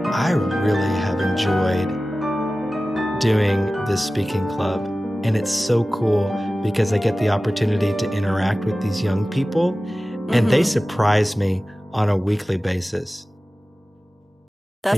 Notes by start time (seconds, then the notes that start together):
0.04 C2 D#5 C6 D#6
0.18 A#3
0.30 D#4
0.40 C4
0.51 A#3 G5 G6
0.65 D#4
0.74 A5 A6
0.87 A#3
1.00 D#4
1.12 C4
1.19 A#3 G5 G6
1.35 D#4
1.45 D2 F#5 D#6 F#6
1.60 A3
1.72 D#4
1.85 C4
1.98 A3
2.12 D#4
2.21 D5 A5 D6
2.37 A3
2.50 D#4
2.62 C4
2.72 A3 D#5 D#6
2.87 D#4
2.95 D#2 A5 D#6 A6
3.13 G3
3.25 G4
3.38 A#3
3.48 G3 G5 G6
3.63 G4
3.74 D2 F#5 D6 F#6
3.90 A3
4.03 D4
4.16 C4
4.29 A3 A4 A5
4.45 D4
4.58 G2 G4 D5 G5
4.74 G3
4.89 D4
5.03 A#3
5.17 G3
5.33 D4
5.42 C5
5.60 G3
5.74 D4
5.88 A#3
6.02 G3 D5
6.18 D4
6.30 G2 G5
6.47 G3
6.62 D4
6.77 A#3
6.89 G3 F5
7.07 D4
7.18 D#5
7.36 G3
7.51 D4
7.65 A#3
7.78 G3 D5
7.93 D4
8.04 G2
8.23 F#3
8.40 C4
8.55 A3
8.71 F#3 C5
8.89 C4
9.05 A4
9.28 F#3
9.47 C4
9.67 A3
9.89 F#3
10.12 C4
10.29 G1 D2 G3 A#3 D4 G4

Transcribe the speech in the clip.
I really have enjoyed doing this speaking club. And it's so cool because I get the opportunity to interact with these young people and they Mhm. surprise me on a weekly basis. that's